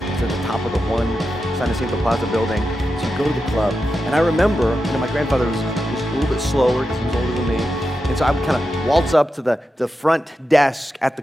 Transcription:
Already playing: clean electric guitar F#2 C#3 F#3 A3 C#4, overdriven electric guitar F#3 C#4 F#4 A4, analog synth pad A4 F#5 G#5 C#6
0.07 picked electric bass F#1, ride
0.19 kick
0.29 picked electric bass F#1, overdriven electric guitar F#3 C#4 F#4 A4, snare, ride
0.52 picked electric bass F#1, overdriven electric guitar C#4 F#4 A4, ride
0.75 picked electric bass F#1, kick, ride
0.98 picked electric bass F#1, kick, ride
1.20 picked electric bass F#1, overdriven electric guitar F#3 C#4 F#4 A4, snare, ride
1.43 picked electric bass F#1, overdriven electric guitar C#4 F#4 A4, ride
1.66 picked electric bass F#1, clean electric guitar F#2 C#3 F#3 A3 C#4, overdriven electric guitar F#3 C#4 F#4 A4, analog synth pad B5, kick, ride
1.89 picked electric bass F#1, ride
2.00 kick
2.11 picked electric bass F#1, overdriven electric guitar F#3 C#4 F#4 A4, snare, ride
2.23 snare
2.34 picked electric bass F#1, overdriven electric guitar C#4 F#4 A4, ride
2.46 snare
2.57 picked electric bass F#1, kick, ride
2.80 picked electric bass F#1, kick, ride
3.02 picked electric bass F#1, overdriven electric guitar F#3 C#4 F#4 A4, snare, ride
3.24 picked electric bass B1, overdriven electric guitar C#4 F#4 A4, ride
3.46 picked electric bass A1, clean electric guitar A2 E3, overdriven electric guitar A3 C#4 E4 A4, analog synth pad E5 C#6, kick, ride
3.50 clean electric guitar C#4 E4
3.70 picked electric bass A1, ride
3.82 kick
3.93 picked electric bass A1, overdriven electric guitar A3 C#4 E4 A4, snare, ride
4.15 picked electric bass A1, overdriven electric guitar C#4 E4 A4, ride
4.39 picked electric bass A1, kick, ride
4.62 picked electric bass A1, kick, ride
4.84 picked electric bass A1, overdriven electric guitar A3 C#4 E4 A4, snare, ride
5.06 picked electric bass A1, overdriven electric guitar C#4 E4 A4, ride
5.29 picked electric bass A1, clean electric guitar A2 E3, overdriven electric guitar A3 C#4 E4 A4, kick, ride
5.33 clean electric guitar C#4 E4
5.53 picked electric bass A1, ride
5.74 picked electric bass A1, overdriven electric guitar A3 C#4 E4 A4, snare, ride
5.97 picked electric bass A1, overdriven electric guitar C#4 E4 A4, ride
6.22 picked electric bass A1, kick, ride
6.44 picked electric bass A1, kick, ride
6.67 picked electric bass A1, overdriven electric guitar A3 C#4 E4 A4, snare
6.89 picked electric bass A1, overdriven electric guitar C#4 E4 A4, mid tom
7.01 floor tom
7.12 picked electric bass F#1, clean electric guitar F#2 C#3 F#3 A3 C#4, overdriven electric guitar F#3 C#4 F#4 A4, analog synth pad F#5, kick, ride
7.36 picked electric bass F#1, ride
7.47 kick
7.57 picked electric bass F#1, overdriven electric guitar F#3 C#4 F#4 A4, snare, ride
7.71 snare
7.80 picked electric bass F#1, overdriven electric guitar C#4 F#4 A4, ride
8.05 picked electric bass F#1, kick, ride
8.28 picked electric bass F#1, kick, ride
8.49 picked electric bass F#1, overdriven electric guitar F#3 C#4 F#4 A4, snare, ride
8.72 picked electric bass F#1, overdriven electric guitar C#4 F#4 A4, ride
8.94 picked electric bass F#1, clean electric guitar F#2 C#3 F#3 A3 C#4, overdriven electric guitar F#3 C#4 F#4 A4, kick, ride

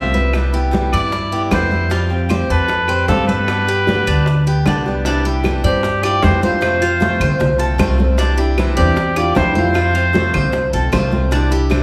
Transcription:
Already playing: upright bass C2, steel-string acoustic guitar F3 G3 C4 F4, trumpet E5, cuban tres F5
0.14 steel-string acoustic guitar G3 C4 F4, cuban tres B4, high conga
0.33 steel-string acoustic guitar C3 E3 G3 B3 E4, high bongo, high conga, claves
0.53 steel-string acoustic guitar G3 B3 E4, cuban tres G4, high bongo, high conga
0.71 steel-string acoustic guitar C3 E3 G3 B3 E4, high bongo, high conga
0.93 upright bass G2, cuban tres E4, trumpet D5, high bongo, high conga, claves
1.12 muted steel-string acoustic guitar stroke, high bongo, high conga
1.32 steel-string acoustic guitar G3 B3 E4, cuban tres G4, high conga
1.46 trumpet D5
1.51 upright bass F2, steel-string acoustic guitar C3 E3 G3 B3 E4, cuban tres E4, trumpet C5, high bongo, low bongo, high conga, claves
1.71 steel-string acoustic guitar G3 B3 E4, high bongo, high conga
1.90 steel-string acoustic guitar F3 G3 C4 G4, cuban tres F4, high bongo, high conga
2.09 steel-string acoustic guitar G3 C4 G4, high conga
2.29 steel-string acoustic guitar F3 G3 C4 G4, cuban tres C5, high bongo, high conga, claves
2.50 upright bass F2, cuban tres A4, trumpet B4, high conga
2.68 muted steel-string acoustic guitar stroke, high bongo, high conga
2.88 steel-string acoustic guitar G3 C4 G4, cuban tres C5, high conga, claves
3.08 upright bass G2, steel-string acoustic guitar F3 G3 C4 G4, trumpet A4, cuban tres F5, high bongo, low bongo, high conga
3.28 steel-string acoustic guitar G3 C4 G4, cuban tres A4, trumpet B4, high conga
3.48 steel-string acoustic guitar D3 G3 B3 G4, high bongo, high conga, claves
3.67 steel-string acoustic guitar G3 B3 G4, cuban tres G4, high bongo, high conga
3.87 steel-string acoustic guitar D3 G3 B3 G4, high bongo, high conga
4.07 upright bass D2, cuban tres D4, high bongo, high conga, claves
4.26 muted steel-string acoustic guitar stroke, high bongo, high conga
4.46 steel-string acoustic guitar G3 B3 G4, cuban tres G4, high conga
4.66 upright bass C2, steel-string acoustic guitar D3 G3 B3 G4, cuban tres D4, high bongo, low bongo, high conga, claves
4.86 steel-string acoustic guitar G3 B3 G4, high bongo
5.05 steel-string acoustic guitar C3 E3 G3 D4 E4, cuban tres D4, high bongo, high conga
5.25 steel-string acoustic guitar G3 D4 E4, cuban tres G4, high conga
5.44 steel-string acoustic guitar C3 E3 G3 D4 E4, high bongo, high conga, claves
5.64 upright bass G2, nylon-string guitar C4, trumpet G4, cuban tres D5, high conga
5.83 muted steel-string acoustic guitar stroke, high bongo, high conga
6.03 steel-string acoustic guitar G3 D4 E4, nylon-string guitar F4, cuban tres G4, trumpet D5, high conga, claves
6.23 upright bass F2, steel-string acoustic guitar C3 E3 G3 D4 E4, nylon-string guitar E4, trumpet C5, high bongo, low bongo, high conga
6.42 steel-string acoustic guitar G3 D4 E4, nylon-string guitar F4, cuban tres C5, trumpet C5, high conga
6.61 steel-string acoustic guitar C3 F3 A3 C4 F4, high bongo, high conga, claves
6.81 steel-string acoustic guitar A3 C4 F4, cuban tres F4, high conga
7.00 steel-string acoustic guitar C3 F3 A3 C4 F4, high bongo, high conga
7.20 upright bass C2, cuban tres C5, high bongo, high conga, low conga, claves
7.40 muted steel-string acoustic guitar stroke, high bongo, high conga, low conga
7.58 steel-string acoustic guitar A3 C4 F4, cuban tres A4, high bongo, high conga
7.78 upright bass C2, steel-string acoustic guitar C3 F3 A3 C4 F4, cuban tres C5, high bongo, low bongo, high conga, claves
7.98 steel-string acoustic guitar A3 C4 F4, high bongo, high conga
8.18 steel-string acoustic guitar C3 E3 G3 D4 E4, cuban tres D4, high bongo, high conga
8.38 steel-string acoustic guitar G3 D4 E4, cuban tres G4, high conga
8.58 steel-string acoustic guitar C3 E3 G3 D4 E4, high bongo, high conga, claves
8.77 upright bass E2, nylon-string guitar C4, trumpet G4, cuban tres D5, high conga
8.96 muted steel-string acoustic guitar stroke, high bongo, high conga
9.16 steel-string acoustic guitar G3 D4 E4, nylon-string guitar F4, cuban tres G4, trumpet D5, high conga, claves
9.35 upright bass F2, steel-string acoustic guitar C3 E3 G3 D4 E4, nylon-string guitar E4, trumpet C5, high bongo, low bongo, high conga
9.55 steel-string acoustic guitar G3 D4 E4, nylon-string guitar F4, cuban tres C5, trumpet C5, high conga
9.74 steel-string acoustic guitar C3 F3 A3 C4 F4, high bongo, high conga, claves
9.94 steel-string acoustic guitar A3 C4 F4, cuban tres F4, high conga
10.13 steel-string acoustic guitar C3 F3 A3 C4 F4, high bongo, high conga
10.33 upright bass C2, cuban tres C5, high bongo, high conga, low conga, claves
10.52 muted steel-string acoustic guitar stroke, high bongo, high conga
10.73 upright bass B1, steel-string acoustic guitar A3 C4 F4, cuban tres A4, high bongo, high conga
10.92 upright bass C2, steel-string acoustic guitar C3 F3 A3 C4 F4, cuban tres C5, high bongo, low bongo, high conga, claves
11.11 steel-string acoustic guitar A3 C4 F4, high bongo, high conga
11.31 steel-string acoustic guitar C3 E3 G3 D4 E4, cuban tres D4, high bongo, high conga
11.51 steel-string acoustic guitar G3 D4 E4, cuban tres G4, high conga
11.70 steel-string acoustic guitar C3 E3 G3 D4 E4, high bongo, high conga, claves

